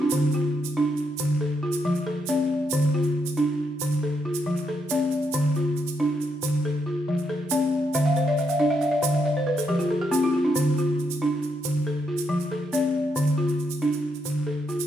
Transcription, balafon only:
Already playing: C4
0.02 D4
0.12 D3
0.34 F4
0.77 D4
1.20 D3
1.41 A4
1.63 F4
1.85 F3
2.07 A4
2.29 C4 D5
2.73 D3
2.94 F4
3.37 D4
3.82 D3
4.03 A4
4.25 F4
4.46 F3
4.68 A4
4.91 C4 D5
5.34 D3
5.56 F4
6.00 D4
6.43 D3
6.65 A4
6.86 F4
7.08 F3
7.29 A4
7.51 C4 D5
7.94 D3 E5
8.06 F5
8.17 C5
8.28 D5
8.39 E5
8.49 F5
8.59 D4 D5
8.70 E5
8.81 F5
8.91 D5
9.02 D3 F5
9.14 E5
9.25 D5
9.37 C5
9.47 B4
9.58 A4
9.68 F3 G4
9.79 F4
9.90 A4
10.02 G4
10.11 C4 F4
10.23 E4
10.33 F4
10.45 D4
10.56 D3
10.78 F4
11.22 D4
11.65 D3
11.87 A4
12.08 F4
12.29 F3
12.52 A4
12.73 C4 D5
13.16 D3
13.38 F4
13.82 D4
14.25 D3
14.47 A4
14.69 F4

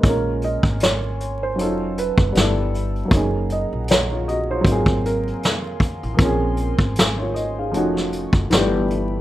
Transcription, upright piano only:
Already playing: G#3
0.01 A#3 C#4
0.06 F4 A#4
1.55 F#3 C#4 D#4
1.60 F4 A4
2.32 G3 B3 D4 E4
2.38 A4
3.05 F#3 A#3
3.11 C#4 D#4
3.16 G#4
4.12 F4 C#5
4.28 F#4 D#5
4.51 F4 C#5
4.61 F#3 A#3
4.67 C4 F4
4.72 G#4
6.14 F3 A#3
6.19 C4 C#4
6.25 G#4
7.18 F4 C#5
7.34 D#5
7.59 G#4 F5
7.71 F3 A3 C#4
7.75 D#4 F#4
8.50 E3 A3 B3
8.54 D4 G4

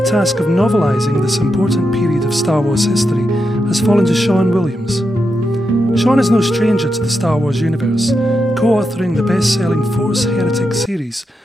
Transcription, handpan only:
Already playing: A#2
0.07 G#4
0.60 A#2 G#3
0.88 A#2
1.15 G#4
1.41 C3 G#3
1.67 A#2 C4
2.21 G#4
2.74 A#2 G#3
3.01 A#2
3.29 G#4
3.55 C3 G#3
3.82 A#2 A#3
4.35 G4
4.88 A#2 G3
5.16 A#2
5.43 G4
5.69 G3 A#3
5.95 A#2 A#3
6.48 G4
7.01 A#2 G3
7.29 A#2
7.55 G4
7.82 G3 A#3
8.08 A#2 C4
8.62 G#4
9.14 A#2 G#3
9.42 A#2
9.69 G#4
9.96 C3 G#3
10.21 A#2 C4
10.76 G#4

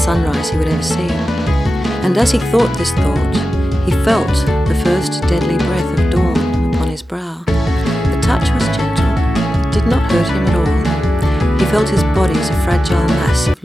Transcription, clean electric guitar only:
Already playing: D4 A4
0.15 A3 F#4
0.34 B3 G#4
0.91 C#4 A4
1.09 E4 C#5
1.28 D4 B4
1.47 B3 G#4
1.66 A3 F#4
1.85 B3 G#4
2.22 C#4 A4
2.41 B3 G#4
2.59 E4 B4
2.79 B3 G#4
2.98 C#4 G#4
3.16 A3 F#4
3.35 C#4 G#4
3.91 C#4 A4
4.10 F#4 C#5
4.28 D4 B4
4.48 D4 A4
4.66 A3 F#4
4.85 D4 G#4
5.23 D4 A4
5.41 B3 G#4
5.60 D4 B4
5.79 C#4 A4
5.98 B3 G#4
6.17 A3 F#4
6.35 B3 G#4
7.48 C#4 A4
7.67 A3 F#4
7.85 C#4 G#4
8.23 C#4 A4
8.42 B3 G#4
8.61 E4 B4
8.79 C#4 A4
8.98 C#4 A4
9.17 A3 F#4
9.36 C#4 G#4
9.92 C#4 A4
10.10 E4 C#5
10.29 D4 B4
10.48 D4 A4
10.66 A3 F#4
10.85 D4 G#4
11.22 D4 A4
11.41 B3 G#4
11.59 D4 B4
11.78 C#4 A4
11.98 D4 A4
12.16 A3 F#4
12.35 D4 G#4
12.91 C#4 A4
13.10 E4 C#5
13.28 D4 B4
13.47 D4 B4

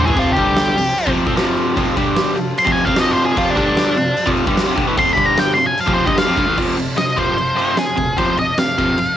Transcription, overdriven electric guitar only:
0.06 A2 E3
0.16 F2 C3 F3
0.37 G2 D3 G3
0.76 F2 C3
1.06 F2 C3 F3
1.26 F3 C4
1.35 F2 C3 F3
1.76 F2 C3 F3
1.97 G2 D3 G3
2.36 F2 C3
2.65 F2 C3 F3
2.85 F3 C4
2.95 F2 C3 F3
3.36 F2 C3 F3
3.56 G2 D3 G3
3.97 F2 C3
4.26 F2 C3 F3
4.47 G2 D3 G3
4.67 F2 C3
4.75 G2 D3
4.87 A2 E3
4.96 F2 C3 F3
5.16 G2 D3 G3
5.57 F2 C3
5.86 F2 C3 F3
6.05 G2 D3 G3
6.27 F2 C3
6.37 G2 D3
6.47 A2 E3
6.57 F2 C3 F3
6.77 F2 C3
6.96 F2 C3
7.17 F2 C3 F3
7.36 F2 C3
7.56 F2 C3 F3
7.76 F2 C3
7.96 F2 C3
8.17 F2 C3 F3
8.37 F2 C3
8.58 F2 C3
8.78 F2 C3 F3
8.99 F2 C3

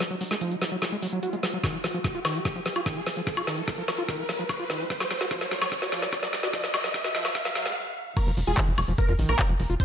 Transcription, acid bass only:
0.00 F#3
0.11 F#3
0.21 F#3
0.31 G#3
0.41 F3
0.51 F#3
0.62 F#3
0.72 F#3
0.82 F#3
0.92 G#3
1.02 F#3
1.13 F#3
1.23 F#4
1.33 G#3
1.43 F#3
1.53 F#3
1.64 D#3
1.74 F3
1.84 F3
1.94 F3
2.04 F3
2.15 F4
2.25 D#3
2.35 F3
2.45 F3
2.56 F3
2.66 F3
2.76 F4
2.86 D#3
2.96 F3
3.07 F3
3.17 F3
3.27 F3
3.37 F4
3.47 D#3
3.58 F3
3.68 F3
3.78 F3
3.88 F3
3.98 F4
4.09 D#3
4.19 F3
4.29 F3
4.39 F3
4.49 F3
4.60 F4
4.70 D#3
4.80 F3
4.90 F#3
5.00 F#3
5.11 F#3
5.21 F#4
5.31 F3
5.41 F#3
5.51 F#3
5.62 F#3
5.72 F#3
5.82 F#4
5.92 F3
6.02 F#3
6.13 F#3
6.23 F#3
6.33 F#3
6.43 F#4
6.53 F3
6.64 F#3
6.74 F#3
6.84 F#3
6.94 F#3
7.04 F#4
7.15 F3
7.25 F#3
7.35 F#3
7.45 F#3
7.56 F#3
7.66 G#3
8.17 F3
8.27 F3
8.37 F3
8.47 F4
8.58 D#3
8.68 F3
8.78 F3
8.88 F3
8.98 F3
9.09 F4
9.19 D#3
9.29 F3
9.39 F3
9.49 F3
9.60 F3
9.70 F4
9.80 D#3

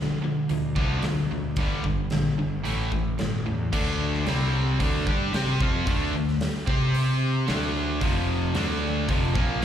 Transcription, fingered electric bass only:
Already playing: D3
0.50 D2
0.76 C2
1.05 D2
1.32 D2
1.57 G1
1.84 G1
2.14 A#1
2.40 G1
2.66 A1
2.92 A1
3.21 G1
3.48 E2
3.73 D2
4.27 C2
4.80 D2
5.07 G2
5.35 C3
5.61 F2
5.87 D2
6.14 D2
6.67 C3
7.49 D2
8.02 F1
8.56 D2
9.09 F1
9.35 A#1

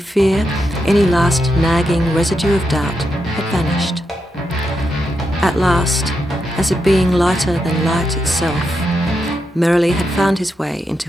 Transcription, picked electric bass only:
0.34 D1
0.47 D1
0.62 D1
0.75 D1
0.89 E1
1.04 D1
1.18 C2
1.59 D1
1.72 D1
1.88 muted picked electric bass stroke
2.02 A#1
2.15 D1
2.43 D1
2.57 D1
2.71 D1
2.84 A#1
2.99 D1
3.14 muted picked electric bass stroke
3.26 A1
3.54 D1
3.68 F1
4.37 muted picked electric bass stroke
4.50 D1
4.77 D1
4.91 D1
5.05 D1
5.19 D1
5.32 E1
5.47 D1
5.60 C2
6.02 D1
6.15 D1
6.29 muted picked electric bass stroke
6.43 A#1
6.56 D1
6.84 D1
6.99 D1
7.12 D1
7.26 A#1
7.40 D1
7.54 muted picked electric bass stroke
7.68 F1
7.96 C2
8.24 E1
8.52 D1
8.65 E1
8.79 F1
9.06 D1
9.90 D1

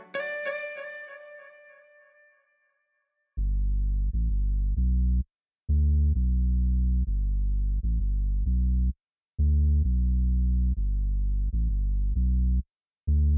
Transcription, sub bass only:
3.37 G1
4.13 A1
4.30 G1
4.77 B1
5.69 D2
6.15 B1
7.07 G1
7.83 A1
8.00 G1
8.46 B1
9.39 D2
9.84 B1
10.77 G1
11.53 A1
11.69 G1
12.15 B1
13.07 D2

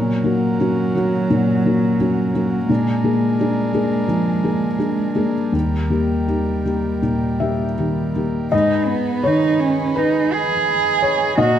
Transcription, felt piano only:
Already playing: A#2
0.24 A#3 F#4
0.60 C#4 F#4
0.95 A#3 F#4
1.30 A#2
1.66 A#3 F#4
2.00 C#4 F#4
2.35 A#3 F#4
2.69 A#2
3.04 A#3 G#4
3.40 D4 G#4
3.74 A#3 G#4
4.08 F3
4.44 A#3 G#4
4.78 D4 G#4
5.15 A#3 G#4
5.52 D#2
5.90 A#3 G4
6.28 D#4 G4
6.65 A#3 G4
7.02 A#2
7.40 A#3 G4 E5
7.78 D#3 G4
8.16 A#3 G4
8.52 G#2 D#5
9.23 D#3 C#5
9.96 B4
11.02 C#5
11.38 A#2 D#5

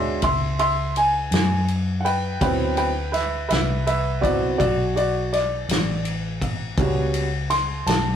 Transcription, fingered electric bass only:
Already playing: D2
0.23 C#2
1.31 F#2
2.41 D2
3.51 C2
4.60 B1
5.69 A1
6.78 C#2
7.86 B1

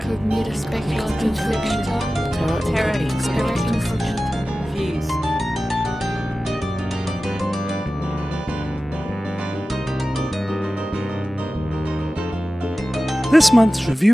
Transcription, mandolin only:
1.38 G5
1.53 E5
1.70 F5
1.87 A4
2.01 D5
2.15 F5
2.33 D#5
2.48 D5
2.61 C5
2.77 A#4
2.94 G#4
3.09 A4
3.23 A#4
3.39 C5
3.56 D5
3.73 D#5
3.85 F5
4.00 G5
4.17 G#5
4.32 F5
5.09 C6
5.23 A5
5.40 A#5
5.56 G5
5.70 A5
5.85 F#5
6.01 G5
6.46 D#5
6.62 D5
6.79 F4
6.91 A#4
7.07 D5
7.23 B4
7.39 C5
7.53 D5
7.69 D5
9.70 D#5
9.87 G4
10.00 A#4
10.16 D5
10.33 D#5
12.78 C5
12.94 D#5
13.08 G5
13.24 C6
13.40 A5

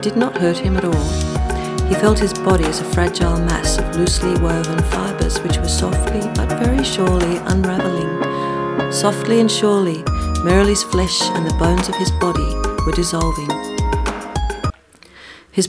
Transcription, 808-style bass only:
0.64 C#2
0.93 D#2
1.36 C2
1.78 C#2
2.93 D#2
3.21 G#1
3.64 F1
4.07 F#1
5.21 G#1
5.50 D#2
5.93 C2
6.36 C#2
7.50 D#2
10.07 D#2
10.50 C2
10.93 C#2
12.07 D#2
12.35 G#1
12.78 F1
13.21 F#1
14.36 G#1
14.64 D#2

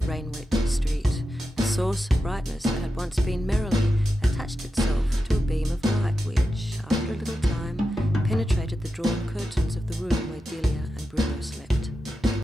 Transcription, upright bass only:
0.00 E1
0.52 E1
1.05 E1
1.57 G#1
2.11 E1
2.65 E1
3.18 E1
3.71 G#1
4.24 E1
4.77 E1
5.30 E1
5.84 G#1
6.37 A1
6.90 D#2
7.44 E1
7.97 G#1
8.50 A1
9.04 A1
9.57 A1
10.10 E2
10.64 D2
11.17 D2
11.71 D2
12.24 G#1

